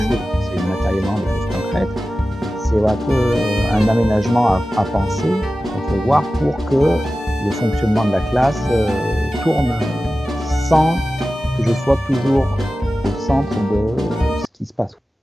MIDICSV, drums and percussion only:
0, 0, Header, 1, 2, 480
1, 0, Start_track
1, 0, Key_signature, -2, "minor"
1, 0, Tempo, 462606
1, 1304, Time_signature, 4, 2, 24, 8
1, 14995, End_track
2, 0, Start_track
2, 0, Title_t, "Drums"
2, 109, Note_on_c, 9, 38, 94
2, 212, Note_off_c, 9, 38, 0
2, 349, Note_on_c, 9, 36, 83
2, 453, Note_off_c, 9, 36, 0
2, 478, Note_on_c, 9, 38, 25
2, 582, Note_off_c, 9, 38, 0
2, 591, Note_on_c, 9, 38, 86
2, 694, Note_off_c, 9, 38, 0
2, 829, Note_on_c, 9, 36, 60
2, 833, Note_on_c, 9, 38, 29
2, 933, Note_off_c, 9, 36, 0
2, 937, Note_off_c, 9, 38, 0
2, 958, Note_on_c, 9, 38, 20
2, 1062, Note_off_c, 9, 38, 0
2, 1071, Note_on_c, 9, 38, 77
2, 1175, Note_off_c, 9, 38, 0
2, 1195, Note_on_c, 9, 38, 60
2, 1299, Note_off_c, 9, 38, 0
2, 1311, Note_on_c, 9, 36, 76
2, 1415, Note_off_c, 9, 36, 0
2, 1558, Note_on_c, 9, 38, 73
2, 1662, Note_off_c, 9, 38, 0
2, 1793, Note_on_c, 9, 36, 63
2, 1897, Note_off_c, 9, 36, 0
2, 2034, Note_on_c, 9, 38, 85
2, 2138, Note_off_c, 9, 38, 0
2, 2272, Note_on_c, 9, 36, 80
2, 2375, Note_off_c, 9, 36, 0
2, 2393, Note_on_c, 9, 38, 26
2, 2497, Note_off_c, 9, 38, 0
2, 2510, Note_on_c, 9, 38, 94
2, 2614, Note_off_c, 9, 38, 0
2, 2749, Note_on_c, 9, 36, 73
2, 2852, Note_off_c, 9, 36, 0
2, 2869, Note_on_c, 9, 38, 21
2, 2973, Note_off_c, 9, 38, 0
2, 2977, Note_on_c, 9, 38, 85
2, 3081, Note_off_c, 9, 38, 0
2, 3100, Note_on_c, 9, 38, 58
2, 3204, Note_off_c, 9, 38, 0
2, 3226, Note_on_c, 9, 36, 79
2, 3330, Note_off_c, 9, 36, 0
2, 3469, Note_on_c, 9, 38, 71
2, 3573, Note_off_c, 9, 38, 0
2, 3709, Note_on_c, 9, 36, 70
2, 3812, Note_off_c, 9, 36, 0
2, 3946, Note_on_c, 9, 38, 90
2, 4050, Note_off_c, 9, 38, 0
2, 4185, Note_on_c, 9, 36, 81
2, 4289, Note_off_c, 9, 36, 0
2, 4297, Note_on_c, 9, 38, 24
2, 4401, Note_off_c, 9, 38, 0
2, 4413, Note_on_c, 9, 38, 98
2, 4517, Note_off_c, 9, 38, 0
2, 4664, Note_on_c, 9, 36, 61
2, 4666, Note_on_c, 9, 38, 24
2, 4768, Note_off_c, 9, 36, 0
2, 4770, Note_off_c, 9, 38, 0
2, 4785, Note_on_c, 9, 38, 23
2, 4889, Note_off_c, 9, 38, 0
2, 4897, Note_on_c, 9, 38, 91
2, 5000, Note_off_c, 9, 38, 0
2, 5025, Note_on_c, 9, 38, 60
2, 5128, Note_off_c, 9, 38, 0
2, 5143, Note_on_c, 9, 36, 74
2, 5247, Note_off_c, 9, 36, 0
2, 5375, Note_on_c, 9, 38, 74
2, 5479, Note_off_c, 9, 38, 0
2, 5622, Note_on_c, 9, 36, 67
2, 5624, Note_on_c, 9, 38, 24
2, 5726, Note_off_c, 9, 36, 0
2, 5728, Note_off_c, 9, 38, 0
2, 5856, Note_on_c, 9, 38, 80
2, 5960, Note_off_c, 9, 38, 0
2, 6091, Note_on_c, 9, 38, 50
2, 6101, Note_on_c, 9, 36, 77
2, 6195, Note_off_c, 9, 38, 0
2, 6205, Note_off_c, 9, 36, 0
2, 6343, Note_on_c, 9, 38, 51
2, 6447, Note_off_c, 9, 38, 0
2, 6457, Note_on_c, 9, 38, 53
2, 6561, Note_off_c, 9, 38, 0
2, 6573, Note_on_c, 9, 38, 65
2, 6581, Note_on_c, 9, 36, 72
2, 6677, Note_off_c, 9, 38, 0
2, 6685, Note_off_c, 9, 36, 0
2, 6829, Note_on_c, 9, 38, 63
2, 6932, Note_off_c, 9, 38, 0
2, 6947, Note_on_c, 9, 38, 64
2, 7051, Note_off_c, 9, 38, 0
2, 7065, Note_on_c, 9, 36, 89
2, 7168, Note_off_c, 9, 36, 0
2, 7316, Note_on_c, 9, 38, 66
2, 7419, Note_off_c, 9, 38, 0
2, 7546, Note_on_c, 9, 36, 67
2, 7649, Note_off_c, 9, 36, 0
2, 7784, Note_on_c, 9, 38, 90
2, 7888, Note_off_c, 9, 38, 0
2, 8023, Note_on_c, 9, 36, 90
2, 8127, Note_off_c, 9, 36, 0
2, 8145, Note_on_c, 9, 38, 24
2, 8249, Note_off_c, 9, 38, 0
2, 8255, Note_on_c, 9, 38, 97
2, 8359, Note_off_c, 9, 38, 0
2, 8503, Note_on_c, 9, 36, 60
2, 8607, Note_off_c, 9, 36, 0
2, 8626, Note_on_c, 9, 38, 22
2, 8730, Note_off_c, 9, 38, 0
2, 8739, Note_on_c, 9, 38, 87
2, 8843, Note_off_c, 9, 38, 0
2, 8864, Note_on_c, 9, 38, 60
2, 8968, Note_off_c, 9, 38, 0
2, 8982, Note_on_c, 9, 36, 73
2, 9086, Note_off_c, 9, 36, 0
2, 9215, Note_on_c, 9, 38, 76
2, 9318, Note_off_c, 9, 38, 0
2, 9462, Note_on_c, 9, 36, 64
2, 9565, Note_off_c, 9, 36, 0
2, 9692, Note_on_c, 9, 38, 90
2, 9796, Note_off_c, 9, 38, 0
2, 9943, Note_on_c, 9, 36, 89
2, 10047, Note_off_c, 9, 36, 0
2, 10061, Note_on_c, 9, 38, 24
2, 10165, Note_off_c, 9, 38, 0
2, 10182, Note_on_c, 9, 38, 102
2, 10285, Note_off_c, 9, 38, 0
2, 10423, Note_on_c, 9, 36, 64
2, 10527, Note_off_c, 9, 36, 0
2, 10663, Note_on_c, 9, 38, 85
2, 10767, Note_off_c, 9, 38, 0
2, 10784, Note_on_c, 9, 38, 63
2, 10888, Note_off_c, 9, 38, 0
2, 10906, Note_on_c, 9, 36, 69
2, 11010, Note_off_c, 9, 36, 0
2, 11142, Note_on_c, 9, 38, 77
2, 11246, Note_off_c, 9, 38, 0
2, 11390, Note_on_c, 9, 36, 64
2, 11493, Note_off_c, 9, 36, 0
2, 11627, Note_on_c, 9, 38, 91
2, 11731, Note_off_c, 9, 38, 0
2, 11868, Note_on_c, 9, 36, 70
2, 11972, Note_off_c, 9, 36, 0
2, 11985, Note_on_c, 9, 38, 23
2, 12089, Note_off_c, 9, 38, 0
2, 12106, Note_on_c, 9, 38, 86
2, 12210, Note_off_c, 9, 38, 0
2, 12349, Note_on_c, 9, 36, 67
2, 12352, Note_on_c, 9, 38, 24
2, 12453, Note_off_c, 9, 36, 0
2, 12455, Note_off_c, 9, 38, 0
2, 12586, Note_on_c, 9, 38, 90
2, 12689, Note_off_c, 9, 38, 0
2, 12709, Note_on_c, 9, 38, 66
2, 12812, Note_off_c, 9, 38, 0
2, 12827, Note_on_c, 9, 36, 80
2, 12931, Note_off_c, 9, 36, 0
2, 13059, Note_on_c, 9, 38, 84
2, 13163, Note_off_c, 9, 38, 0
2, 13303, Note_on_c, 9, 36, 73
2, 13407, Note_off_c, 9, 36, 0
2, 13535, Note_on_c, 9, 38, 92
2, 13639, Note_off_c, 9, 38, 0
2, 13785, Note_on_c, 9, 36, 87
2, 13888, Note_off_c, 9, 36, 0
2, 13913, Note_on_c, 9, 38, 22
2, 14017, Note_off_c, 9, 38, 0
2, 14019, Note_on_c, 9, 38, 93
2, 14123, Note_off_c, 9, 38, 0
2, 14264, Note_on_c, 9, 36, 71
2, 14368, Note_off_c, 9, 36, 0
2, 14387, Note_on_c, 9, 38, 22
2, 14491, Note_off_c, 9, 38, 0
2, 14501, Note_on_c, 9, 38, 81
2, 14605, Note_off_c, 9, 38, 0
2, 14632, Note_on_c, 9, 38, 61
2, 14736, Note_off_c, 9, 38, 0
2, 14744, Note_on_c, 9, 36, 78
2, 14848, Note_off_c, 9, 36, 0
2, 14995, End_track
0, 0, End_of_file